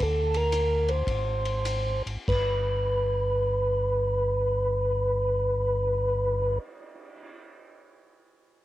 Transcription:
0.00 1.03 D2 medium
0.00 0.37 A4 medium
0.00 kick soft
0.00 ride medium
0.34 0.91 A#4 medium
0.34 ride soft
0.52 hi-hat pedal soft
0.52 ride medium
0.89 2.03 C5 medium
0.89 ride soft
1.07 2.02 G#1 medium
1.07 kick soft
1.07 ride medium
1.45 ride soft
1.65 hi-hat pedal soft
1.65 ride medium
2.06 2.17 G#1 soft
2.06 ride soft
2.28 6.58 G1 medium
2.28 6.58 B4 medium
2.28 kick soft
2.28 crash soft
2.72 cymbal swell soft

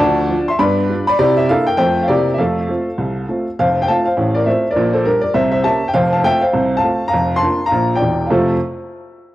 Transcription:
0.00 0.26 D2 loud
0.00 0.18 F3 medium
0.00 0.46 D5 medium
0.00 0.49 A5 loud
0.29 0.46 F3 medium
0.29 0.47 D4 medium
0.29 0.47 F4 medium
0.48 0.60 E5 medium
0.48 0.60 C6 medium
0.59 0.85 G2 loud
0.59 0.78 B3 medium
0.59 1.05 D5 medium
0.59 1.06 B5 loud
0.90 1.06 G3 soft
0.90 1.07 D4 medium
0.90 1.07 F4 medium
1.07 1.18 D5 medium
1.07 1.20 B5 loud
1.19 1.45 C3 medium
1.19 1.38 E4 medium
1.19 1.37 G4 medium
1.19 1.38 D5 loud
1.37 1.49 G4 medium
1.37 1.49 E5 medium
1.49 1.66 A#3 medium
1.49 1.67 D4 soft
1.49 1.66 E4 soft
1.49 1.67 A4 medium
1.49 1.68 F5 loud
1.67 1.79 A#4 medium
1.67 1.76 G5 medium
1.77 2.04 F2 medium
1.77 1.96 A3 medium
1.77 1.95 C4 soft
1.77 1.95 F4 soft
1.77 2.01 C5 medium
1.77 2.02 G5 medium
2.03 2.09 F5 medium
2.08 2.34 C3 medium
2.08 2.25 A#3 soft
2.08 2.25 C4 soft
2.08 2.26 E4 soft
2.08 2.32 G4 medium
2.08 2.32 D5 medium
2.34 2.39 E5 medium
2.38 2.64 F2 medium
2.38 2.56 A3 soft
2.38 3.43 A4 medium
2.38 3.46 F5 medium
2.69 2.85 A3 soft
2.69 2.85 C4 soft
2.69 2.86 F4 soft
2.98 3.23 C2 medium
3.29 3.45 A3 soft
3.29 3.45 C4 soft
3.29 3.45 F4 soft
3.59 3.84 F1 medium
3.59 3.84 F2 medium
3.59 3.81 C5 medium
3.59 3.82 F5 medium
3.82 3.87 G5 medium
3.88 4.04 A3 soft
3.88 4.05 C4 soft
3.88 4.05 F4 soft
3.88 4.04 F5 medium
3.88 4.06 A5 medium
4.05 4.34 C5 medium
4.05 4.35 F5 medium
4.17 4.42 A1 medium
4.17 4.42 A2 medium
4.34 4.46 A#4 medium
4.34 4.46 D5 medium
4.46 4.63 A3 soft
4.46 4.63 C4 soft
4.46 4.63 F4 soft
4.46 4.69 C5 medium
4.46 4.70 E5 medium
4.71 4.94 A#4 medium
4.71 4.95 D5 medium
4.76 5.01 A#1 medium
4.76 5.02 A#2 medium
4.93 5.05 A4 medium
4.93 5.05 C5 medium
5.05 5.22 G3 soft
5.05 5.23 D4 soft
5.05 5.23 G4 medium
5.05 5.22 A#4 medium
5.21 5.34 A#4 medium
5.21 5.34 D5 medium
5.34 5.60 C2 medium
5.34 5.60 C3 medium
5.34 5.51 C5 medium
5.34 5.50 E5 medium
5.52 5.64 C5 medium
5.52 5.63 E5 medium
5.64 5.81 A#3 soft
5.64 5.81 C#4 soft
5.64 5.81 G4 soft
5.64 5.88 E5 medium
5.64 5.89 A5 loud
5.88 5.95 G5 medium
5.94 6.20 F1 medium
5.94 6.20 F2 medium
5.94 6.12 C5 medium
5.94 6.12 F5 loud
6.13 6.24 F5 medium
6.13 6.25 A5 medium
6.24 6.41 A3 medium
6.24 6.41 C4 soft
6.24 6.42 F4 medium
6.24 6.42 E5 medium
6.24 6.43 G5 loud
6.41 6.76 C5 medium
6.41 6.77 F5 medium
6.53 6.80 C2 medium
6.53 6.79 C3 medium
6.77 7.06 F5 medium
6.77 7.08 A5 medium
6.84 7.00 A3 soft
6.84 7.00 C4 soft
6.84 7.01 F4 soft
7.08 7.36 F5 medium
7.08 7.38 A#5 medium
7.13 7.39 F1 medium
7.13 7.39 F2 medium
7.36 7.66 A5 medium
7.36 7.67 C6 loud
7.42 7.59 A#3 soft
7.42 7.59 D4 soft
7.42 7.59 F4 soft
7.66 7.95 F5 medium
7.66 7.97 A#5 medium
7.72 7.98 A#1 medium
7.72 7.98 A#2 medium
7.96 8.25 D5 medium
7.96 8.26 G5 medium
8.02 8.26 E1 medium
8.02 8.26 E2 medium
8.27 8.51 F2 medium
8.27 8.51 C3 medium
8.27 8.51 A3 medium
8.27 8.51 C4 medium
8.27 8.30 F5 soft
8.31 8.51 F4 medium
8.31 8.51 A4 medium
8.31 8.51 F5 medium

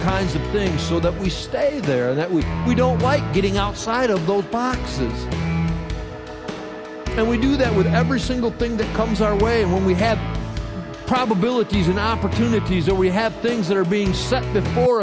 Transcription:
0.00 0.11 G4 medium
0.00 0.13 B4 medium
0.00 0.14 C5 medium
0.06 0.62 B1 loud
0.06 0.66 B2 medium
0.06 2.39 B3 medium
0.06 2.39 D#4 medium
0.06 2.39 A4 medium
0.06 0.16 D5 medium
0.06 kick loud
0.06 crash loud
0.44 ride medium
0.66 1.00 E2 medium
0.66 1.02 E3 loud
0.66 snare loud
0.66 ride medium
0.86 snare soft
1.03 kick medium
1.03 ride medium
1.25 kick loud
1.25 ride medium
1.61 ride medium
1.83 snare loud
1.83 ride medium
2.20 ride soft
2.40 2.96 E1 medium
2.40 2.98 E2 loud
2.40 4.72 D4 medium
2.40 4.72 E4 medium
2.40 4.72 G#4 medium
2.40 kick loud
2.40 ride medium
2.78 ride medium
2.99 3.33 A1 loud
2.99 3.34 A2 loud
2.99 snare loud
2.99 ride medium
3.36 kick medium
3.36 ride medium
3.57 kick loud
3.57 ride medium
3.94 ride medium
4.16 snare loud
4.16 ride medium
4.52 ride medium
4.72 5.28 B1 loud
4.72 5.31 B2 loud
4.72 7.04 B3 medium
4.72 7.04 D#4 medium
4.72 7.04 A4 medium
4.72 kick loud
4.72 ride medium
5.10 ride medium
5.31 5.65 E2 loud
5.31 5.67 E3 loud
5.31 snare loud
5.31 ride medium
5.68 kick medium
5.68 ride medium
5.90 kick loud
5.90 ride medium
6.27 ride medium
6.48 snare loud
6.48 ride medium
6.85 ride soft
7.05 7.61 B1 medium
7.05 7.64 B2 loud
7.05 9.37 B3 medium
7.05 9.37 D#4 medium
7.05 9.38 A4 medium
7.05 kick loud
7.05 ride medium
7.42 kick medium
7.42 ride medium
7.64 7.99 E2 medium
7.64 8.00 E3 loud
7.64 snare loud
7.64 ride medium
8.01 ride medium
8.23 kick loud
8.23 ride medium
8.60 kick medium
8.60 ride medium
8.81 9.36 A1 medium
8.81 9.39 A2 medium
8.81 snare loud
8.81 ride medium
9.18 ride medium
9.38 9.94 E1 medium
9.38 9.97 E2 loud
9.38 11.70 D4 medium
9.38 11.70 E4 medium
9.38 11.70 G#4 medium
9.38 kick loud
9.38 ride medium
9.77 ride medium
9.98 10.33 A1 medium
9.98 10.33 A2 medium
9.98 snare medium
9.98 ride medium
10.35 kick medium
10.35 ride medium
10.57 kick loud
10.57 ride medium
10.94 ride medium
11.15 snare loud
11.15 ride medium
11.52 ride medium
11.72 12.28 E1 medium
11.72 12.31 E2 loud
11.72 14.04 G#3 medium
11.72 14.04 D4 medium
11.72 14.04 E4 medium
11.72 kick loud
11.72 ride medium
12.11 ride medium
12.31 12.66 A1 medium
12.31 12.67 A2 medium
12.31 snare loud
12.31 ride medium
12.68 kick medium
12.68 ride medium
12.90 kick loud
12.90 ride medium
13.26 ride medium
13.48 snare loud
13.48 ride medium
13.84 ride medium
14.06 14.61 B1 medium
14.06 14.64 B2 loud
14.06 14.27 C4 medium
14.06 14.26 E4 medium
14.06 14.26 A#4 medium
14.06 kick loud
14.06 ride medium
14.26 14.86 B3 medium
14.26 14.86 D#4 medium
14.26 14.86 A4 medium
14.43 ride medium
14.64 14.86 E2 loud
14.64 14.86 E3 loud
14.64 snare loud
14.64 ride medium

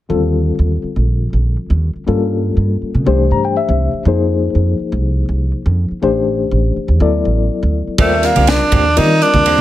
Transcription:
0.09 0.54 D#2 medium
0.09 2.03 D3 medium
0.09 2.03 G3 medium
0.09 2.04 C4 medium
0.09 2.04 F4 soft
0.09 2.04 A4 medium
0.59 0.81 D#2 medium
0.84 muted upright bass stroke soft
0.96 1.29 A#1 medium
1.33 1.55 A#1 medium
1.70 1.92 D#2 medium
1.96 muted upright bass stroke soft
2.07 2.51 G2 medium
2.07 3.04 G3 medium
2.07 3.04 A#3 medium
2.07 3.05 C#4 medium
2.07 3.05 F4 soft
2.07 3.05 A4 medium
2.57 2.79 G2 medium
2.82 muted upright bass stroke soft
2.95 3.05 C#3 medium
3.06 3.28 C2 medium
3.06 4.03 E3 medium
3.06 4.03 A3 medium
3.06 4.03 D4 medium
3.06 4.03 G4 medium
3.06 4.04 C5 medium
3.31 3.53 G2 medium
3.31 3.43 A#5 medium
3.45 3.56 G5 soft
3.57 4.02 E5 medium
3.69 3.90 C2 medium
3.94 muted upright bass stroke soft
4.05 4.49 F2 medium
4.05 5.99 F3 medium
4.05 5.99 A#3 medium
4.05 5.99 D#4 medium
4.05 6.00 G#4 soft
4.05 6.00 C5 medium
4.55 4.76 F2 medium
4.80 muted upright bass stroke soft
4.92 5.24 C2 medium
5.29 5.50 C2 medium
5.66 5.87 F2 medium
5.91 muted upright bass stroke soft
6.02 6.46 A1 medium
6.02 6.98 E3 medium
6.02 6.99 A3 medium
6.02 6.99 D4 medium
6.02 6.99 G4 medium
6.02 6.99 C5 medium
6.51 6.73 A1 medium
6.76 muted upright bass stroke soft
6.88 6.99 E2 medium
7.00 7.22 D2 medium
7.00 7.97 F#3 medium
7.00 7.97 B3 medium
7.00 7.97 E4 medium
7.00 7.98 A4 medium
7.00 7.98 D5 medium
7.25 7.47 A1 medium
7.63 7.84 D2 medium
7.87 muted upright bass stroke soft
7.98 8.31 D#2 medium
7.98 8.87 G3 medium
7.98 8.26 A3 medium
7.98 8.14 A#3 medium
7.98 8.87 C4 medium
7.98 8.14 C4 medium
7.98 8.87 F4 medium
7.98 8.14 G4 medium
7.98 8.87 A#4 medium
7.98 8.87 D5 medium
7.98 kick medium
7.98 ride medium
8.23 8.51 A#3 medium
8.23 muted clean electric guitar stroke soft
8.23 snare soft
8.23 hi-hat pedal medium
8.23 ride medium
8.36 8.58 C2 medium
8.36 8.48 C4 soft
8.36 8.48 G4 soft
8.36 ride medium
8.36 high conga medium
8.47 8.99 D4 medium
8.47 muted clean electric guitar stroke soft
8.47 snare medium
8.47 ride medium
8.62 muted clean electric guitar stroke soft
8.62 muted upright bass stroke soft
8.72 9.00 D#2 medium
8.72 8.86 A#3 medium
8.72 8.86 C4 medium
8.72 8.85 G4 medium
8.72 kick medium
8.72 hi-hat pedal medium
8.72 ride soft
8.72 low conga medium
8.96 9.19 D#3 medium
8.96 9.61 G3 medium
8.96 9.10 A#3 medium
8.96 9.61 C4 medium
8.96 9.10 C4 soft
8.96 9.24 D#4 medium
8.96 9.61 F4 medium
8.96 9.09 G4 medium
8.96 9.61 A#4 medium
8.96 9.61 D5 medium
8.96 ride medium
9.10 muted clean electric guitar stroke soft
9.22 9.61 D4 medium
9.22 hi-hat pedal medium
9.22 ride soft
9.33 9.55 D#2 medium
9.33 muted clean electric guitar stroke soft
9.33 kick medium
9.33 high conga medium
9.46 9.61 A#3 medium
9.46 9.61 C4 medium
9.46 9.61 G4 medium
9.46 ride medium

